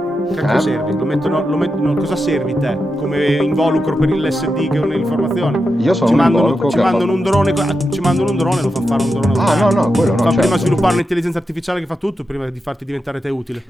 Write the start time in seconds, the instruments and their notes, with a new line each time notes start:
Already playing: ambient pad C4 G4 C5 G5, analog polysynth F4
0.19 synth arpeggio sound G3
0.31 synth arpeggio sound G3
0.42 synth arpeggio sound D3, analog polysynth D#4
0.54 synth arpeggio sound G3
0.66 synth arpeggio sound G3
0.90 synth arpeggio sound G3
1.02 synth arpeggio sound G3
1.14 synth arpeggio sound D3, analog polysynth D4
1.26 synth arpeggio sound G3
1.38 synth arpeggio sound G3
1.61 synth arpeggio sound G3
1.73 synth arpeggio sound G3
1.85 synth arpeggio sound D3
1.97 synth arpeggio sound G3
2.09 synth arpeggio sound G3
2.33 synth arpeggio sound G3
2.45 synth arpeggio sound G3
2.57 synth arpeggio sound D3
2.69 synth arpeggio sound G3
2.81 synth arpeggio sound G3
3.04 synth arpeggio sound G3
3.16 synth arpeggio sound G3
3.28 synth arpeggio sound D3
3.40 synth arpeggio sound G3
3.52 synth arpeggio sound G3, analog polysynth D#4
3.76 synth arpeggio sound G3
3.88 synth arpeggio sound G3
4.00 synth arpeggio sound D3
4.12 synth arpeggio sound G3
4.23 synth arpeggio sound G3, analog polysynth C4
4.47 synth arpeggio sound G3
4.59 synth arpeggio sound G3
4.71 synth arpeggio sound D3
4.83 synth arpeggio sound G3
4.95 synth arpeggio sound G3, analog polysynth A#3
5.19 synth arpeggio sound G3
5.31 synth arpeggio sound G3
5.43 synth arpeggio sound D3
5.55 synth arpeggio sound G3
5.66 synth arpeggio sound G3
5.90 synth arpeggio sound G3
6.02 synth arpeggio sound G3
6.14 synth arpeggio sound D3
6.26 synth arpeggio sound G3
6.38 synth arpeggio sound G3
6.62 synth arpeggio sound A#3
6.73 synth arpeggio sound D#4
6.85 synth arpeggio sound A#3
6.97 synth arpeggio sound A#3
7.09 synth arpeggio sound G3
7.33 synth stab G2 D3 G3, analog polysynth D3 D4, synth arpeggio sound G3, ambient pad D4, closed hi-hat
7.45 closed hi-hat
7.57 synth arpeggio sound G3, open hi-hat
7.69 synth arpeggio sound G3, closed hi-hat
7.75 ambient pad G4 A#4
7.80 synth arpeggio sound D3, closed hi-hat
7.89 synth arpeggio sound G3, ambient pad G5, closed hi-hat
8.04 synth stab G2 D3 G3, analog polysynth C3 C4, synth arpeggio sound G3, open hi-hat
8.16 closed hi-hat
8.28 synth arpeggio sound G3, closed hi-hat
8.40 synth arpeggio sound G3, closed hi-hat
8.52 synth arpeggio sound D3, open hi-hat
8.64 synth arpeggio sound G3, closed hi-hat
8.76 analog polysynth A#2 A#3, synth arpeggio sound G3, closed hi-hat
8.88 closed hi-hat
9.00 synth arpeggio sound G3, open hi-hat
9.11 synth arpeggio sound G3, closed hi-hat
9.23 synth stab G2 D3 G3, synth arpeggio sound D3, closed hi-hat
9.35 synth arpeggio sound G3, closed hi-hat
9.47 synth arpeggio sound G3, open hi-hat
9.59 closed hi-hat
9.71 synth arpeggio sound G3, closed hi-hat
9.83 synth arpeggio sound G3, closed hi-hat
9.95 synth stab G2 D3 G3, synth arpeggio sound D3, open hi-hat
10.06 synth arpeggio sound G3, closed hi-hat
10.19 synth arpeggio sound G3, closed hi-hat
10.31 closed hi-hat
10.42 synth arpeggio sound G3, open hi-hat
10.54 synth arpeggio sound G3, closed hi-hat
10.66 synth arpeggio sound D3, closed hi-hat
10.78 synth arpeggio sound G3, closed hi-hat
10.90 synth arpeggio sound G3, open hi-hat